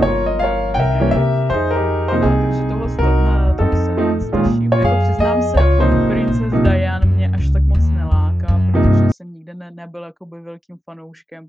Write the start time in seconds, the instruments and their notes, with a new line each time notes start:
0.02 upright bass G1, grand piano C#5
0.06 grand piano F4 A#4
0.26 grand piano D#5
0.39 grand piano A#4 F5
0.44 grand piano C#5
0.74 upright bass C2, grand piano F#5 G5
0.79 grand piano A#4 E5
1.00 grand piano E3 G3 A#3 C#4
1.11 upright bass C3, grand piano E5
1.16 grand piano G4 A#4
1.50 upright bass F2, grand piano C5
1.54 grand piano D#4 G#4
1.71 grand piano A#4
1.76 grand piano D#4 G4
2.08 grand piano C3 F3 C5
2.12 grand piano A#3 D#4
2.22 upright bass C2, grand piano C4 G#4
2.27 grand piano D#4
2.84 upright bass B1
2.98 upright bass C2, grand piano F#4 A#4
3.03 grand piano D#4
3.47 upright bass D#2
3.59 upright bass F#2, grand piano C4 D#4 A4
3.72 upright bass F2
3.97 grand piano F3 A3 C4 D#4
4.21 upright bass A2
4.32 upright bass F2, grand piano A#2 D#3 G#3 C#4 F4
4.45 upright bass A#2
4.72 grand piano F4 C#5
4.82 upright bass F#2, grand piano G#4 F5
5.18 upright bass F2, grand piano G#4 D#5
5.54 upright bass C#2, grand piano C#5
5.60 grand piano F4
5.78 grand piano C3 F3 A#3 D#4 C5
5.92 upright bass G#1
6.15 muted upright bass stroke
6.28 upright bass A#1
6.52 grand piano C3 F3 A#3 D#4
6.65 upright bass F2
7.02 upright bass F#2
7.38 upright bass C#2
7.75 upright bass D#2
8.11 upright bass F2
8.48 upright bass F#2
8.74 grand piano C3 F3 A#3 D#4
8.84 upright bass G2